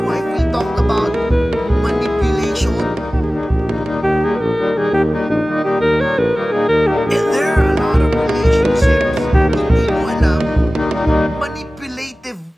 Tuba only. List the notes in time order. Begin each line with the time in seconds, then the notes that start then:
Already playing: A#1
0.38 E2
0.78 B1
1.29 E2
1.69 B1
2.22 D#2
2.60 A#1
3.13 D#2
3.51 A#1
4.03 D#2
4.41 A#1
4.92 D#2
5.30 A#1
5.80 D#2
6.18 A#1
6.69 D#2
7.06 A#1
7.57 G#1
7.94 D#2
8.45 G#1
8.82 D#2
9.32 D#2
9.69 A#1
10.20 D#2
10.57 A#1
11.06 D#2